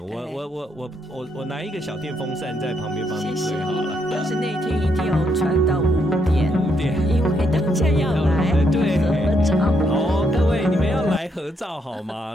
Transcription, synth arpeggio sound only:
4.70 4.83 D#2 medium
4.84 4.90 D#2 medium
4.99 5.12 F#3 medium
5.13 5.22 D#2 loud
5.27 5.33 D#3 medium
5.41 5.47 F#3 medium
5.55 5.64 D#2 medium
5.69 5.83 C#3 medium
5.84 5.97 D#2 medium
5.98 6.03 D#2 medium
6.12 6.25 F#3 medium
6.26 6.35 D#2 medium
6.40 6.46 D#3 medium
6.54 6.60 F#3 medium
6.68 6.78 D#2 medium
6.83 6.96 C#3 medium
6.97 7.10 D#2 medium
7.11 7.17 D#2 medium
7.25 7.39 F#3 medium
7.39 7.48 D#2 loud
7.53 7.59 D#3 medium
7.67 7.73 F#3 medium
7.81 7.91 D#2 medium
7.96 8.09 C#3 medium
8.10 8.23 D#2 medium
8.24 8.30 D#2 medium
8.38 8.52 F#3 medium
8.52 8.61 D#2 loud
8.67 8.72 D#3 medium
8.81 8.86 F#3 medium
8.95 9.04 D#2 medium
9.09 9.23 C#3 medium
9.24 9.36 D#2 medium
9.38 9.43 D#2 medium
9.52 9.65 F#3 medium
9.66 9.75 D#2 loud
9.80 9.85 D#3 medium
9.94 10.00 F#3 medium
10.08 10.17 D#2 medium
10.22 10.36 C#3 medium
10.37 10.50 D#2 medium
10.51 10.56 D#2 medium
10.65 10.78 F#3 medium
10.79 10.88 D#2 medium
10.93 10.99 D#3 medium
11.07 11.13 F#3 medium

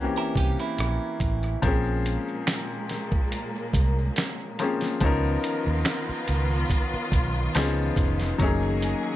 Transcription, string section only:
1.62 4.97 A#2 medium
1.62 4.97 G#3 medium
1.62 4.97 A#3 medium
5.00 9.16 D#3 medium
5.00 8.35 B3 medium
5.00 8.35 F4 medium
5.00 7.52 A#4 medium
8.39 9.16 A#3 medium
8.39 9.16 G#4 loud

